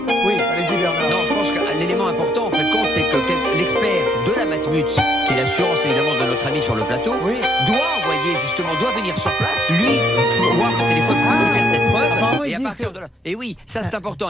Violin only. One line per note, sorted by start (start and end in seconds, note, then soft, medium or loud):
0.09 0.40 G#5 loud
0.39 0.71 F5 medium
0.69 1.01 D5 medium
1.00 1.32 D#5 medium
1.30 1.76 D5 medium
2.53 2.85 G5 loud
2.83 3.15 D#5 medium
3.14 3.46 C5 loud
3.44 3.76 D5 medium
3.75 4.21 C5 medium
4.97 5.30 G5 loud
5.28 5.61 F5 loud
5.59 5.91 D5 loud
5.90 6.22 D#5 loud
6.20 6.66 D5 medium
7.43 7.74 G5 loud
7.73 8.05 D#5 loud
8.04 8.36 C5 loud
8.34 8.64 D5 medium
8.65 9.07 C5 medium
9.26 9.89 D#5 loud
9.87 10.19 D5 loud
10.18 10.44 A#5 loud
10.43 10.53 C6 loud
10.52 10.62 A#5 medium
10.61 10.71 G#5 medium
10.70 10.81 A#5 medium
10.79 11.09 G#5 loud
11.10 12.34 G#5 loud
12.33 12.41 G5 loud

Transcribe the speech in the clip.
Oui, allez-y, Bernard. Non, je pense que l'élément important, en fait, compte, c'est que l'expert de la Matmut, qui est l'assurance évidemment de notre ami sur le plateau, doit envoyer justement, doit venir sur place, lui, voir le téléphone pour pas Ah. qu'il perde cette preuve. Apparemment, et ils à disent partir que- de là, et oui, ça c'est important.